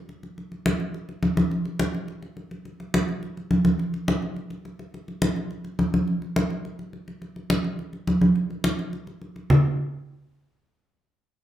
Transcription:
0.09 high conga
0.23 high conga
0.38 high conga
0.52 high conga
0.66 high conga
0.80 high conga
0.94 high conga
1.09 high conga
1.23 high conga
1.37 high conga
1.51 high conga
1.65 high conga
1.79 high conga
1.94 high conga
2.08 high conga
2.23 high conga
2.37 high conga
2.51 high conga
2.65 high conga
2.80 high conga
2.94 high conga
3.09 high conga
3.23 high conga
3.37 high conga
3.51 high conga
3.65 high conga
3.79 high conga
3.94 high conga
4.08 high conga
4.22 high conga
4.36 high conga
4.50 high conga
4.65 high conga
4.79 high conga
4.94 high conga
5.08 high conga
5.22 high conga
5.36 high conga
5.51 high conga
5.65 high conga
5.79 high conga
5.94 high conga
6.08 high conga
6.22 high conga
6.36 high conga
6.50 high conga
6.65 high conga
6.79 high conga
6.93 high conga
7.08 high conga
7.22 high conga
7.36 high conga
7.50 high conga
7.64 high conga
7.79 high conga
7.93 high conga
8.07 high conga
8.21 high conga
8.36 high conga
8.50 high conga
8.64 high conga
8.79 high conga
8.93 high conga
9.07 high conga
9.22 high conga
9.36 high conga
9.50 low conga

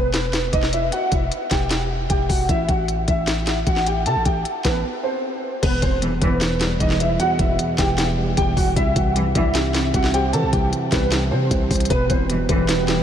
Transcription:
Already playing: E1 B3 B4
0.14 snare, closed hi-hat
0.33 snare, closed hi-hat
0.53 E1 D#4 D#5, kick, closed hi-hat
0.63 snare
0.73 E4 E5, closed hi-hat
0.92 F#4 F#5, closed hi-hat
1.12 E1 E4 E5, kick, closed hi-hat
1.32 closed hi-hat
1.51 E1 G4 G5, kick, snare, closed hi-hat
1.71 snare, closed hi-hat
2.10 E1 G4 G5, kick, closed hi-hat
2.29 E1 F#4 F#5, kick, open hi-hat
2.49 A1 E4 E5, kick, closed hi-hat
2.69 A1 F#4 F#5, kick, closed hi-hat
2.88 closed hi-hat
3.08 A1 E4 E5, kick, closed hi-hat
3.27 snare, closed hi-hat
3.47 snare, closed hi-hat
3.67 A1 F#4 F#5, kick, closed hi-hat
3.76 snare
3.86 G4 G5, closed hi-hat
4.06 C3 A4 A5, closed hi-hat
4.16 A1
4.25 A1 G4 G5, kick, closed hi-hat
4.45 closed hi-hat
4.65 A1 B3 B4, kick, snare, closed hi-hat
5.03 C4 C5
5.63 E1 E2 B3 B4, kick, closed hi-hat, crash
5.82 E1 B2 C4 C5, kick, closed hi-hat
6.02 B1 E2 G2 E3, closed hi-hat
6.22 E1 B1 G2 E3 B3 B4, kick, closed hi-hat
6.41 E2, snare, closed hi-hat
6.61 G3, snare, closed hi-hat
6.80 E1 E2 D#4 D#5, kick, closed hi-hat
6.90 snare
7.00 B3 E4 E5, closed hi-hat
7.20 E2 F#4 F#5, closed hi-hat
7.39 E1 B2 E4 E5, kick, closed hi-hat
7.59 E2, closed hi-hat
7.78 E1 E3 G4 G5, kick, snare, closed hi-hat
7.98 E2, snare, closed hi-hat
8.18 G3
8.37 E1 E2 G4 G5, kick, closed hi-hat
8.56 E1 B3 F#4 F#5, kick, open hi-hat
8.76 C2 C3 E4 E5, kick, closed hi-hat
8.96 C2 E3 F#4 F#5, kick, closed hi-hat
9.16 C2 G2 C3 E3, closed hi-hat
9.35 C2 G2 E3 G3 E4 E5, kick, closed hi-hat
9.55 C3, snare, closed hi-hat
9.74 C4, snare, closed hi-hat
9.94 C2 C3 F#4 F#5, kick, closed hi-hat
10.04 snare
10.14 G4 C5 G5, closed hi-hat
10.33 C3 E3 A4 A5, closed hi-hat
10.43 C2
10.53 C2 E3 G4 G5, kick, closed hi-hat
10.73 C3, closed hi-hat
10.92 C2 G3 B3 B4, kick, snare, closed hi-hat
11.12 C3, snare, closed hi-hat
11.31 C3 C4 C5
11.51 C2 C3, kick, closed hi-hat
11.71 C2 C5, kick, closed hi-hat, open hi-hat
11.76 closed hi-hat
11.80 closed hi-hat
11.85 closed hi-hat
11.90 E1 B2 E3 B3 G4 B4, kick, closed hi-hat
12.10 E1 E3 C4 C5, kick, closed hi-hat
12.29 B1 G2 B2 E3, closed hi-hat
12.49 E1 B1 G2 E3 G3 B3 B4, kick, closed hi-hat
12.69 B2, snare, closed hi-hat
12.88 B3, snare, closed hi-hat

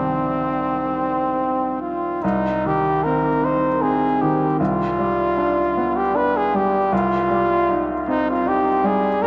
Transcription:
Already playing: C2 D#3 G3 C4
1.81 F4
2.23 C2 D#4
2.66 D#3 G4
3.04 C4 A#4
3.45 D#4 C5
3.82 C4 G#4
4.22 D#3 G4
4.60 C2 F4
4.99 G3
5.37 D4
5.77 B3
5.97 G4
6.14 D4 B4
6.37 G#4
6.54 G3 G4
6.92 C2 F4
7.30 G3
7.69 D#4
8.08 C4 D#4
8.30 F4
8.46 D#4 G4
8.84 G3 G#4
9.22 A#4

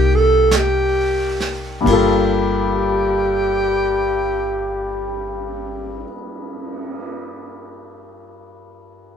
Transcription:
Already playing: C2 A#3 D4 D#4 G4
0.15 A4
0.51 brush sweep, snare, hi-hat pedal
0.56 G4
1.40 snare
1.81 G2 G3
1.86 G1 A#3 G4, kick, ride
1.90 F4 A4
2.81 cymbal swell

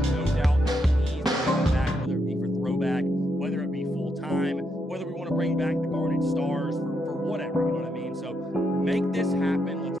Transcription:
Already playing: C2 C3 E3 G3 C4 D4 B4
0.03 A3, closed hi-hat
0.25 G1, closed hi-hat
0.44 kick, closed hi-hat
0.66 snare, closed hi-hat
0.84 kick, closed hi-hat
1.06 closed hi-hat
1.26 snare, closed hi-hat
1.46 E3 C4 D4 C5, closed hi-hat, high tom
1.66 G1, kick, closed hi-hat, mid tom
1.87 closed hi-hat, mid tom
2.06 C#3 F#3 G#3 C#4 E4 G#4 B4, crash
2.67 F#3 C#4 E4 G#4
4.30 F#3 C#4 E4 G#4
4.90 D3 G3 C4
5.30 E3 C4 D4 B4
5.91 E3 C4 D4 B4
7.54 E3 C4 D4 B4
8.54 C#3 F#3 G#3 C#4 E4 G#4
9.16 F#3 C#4 E4 G#4

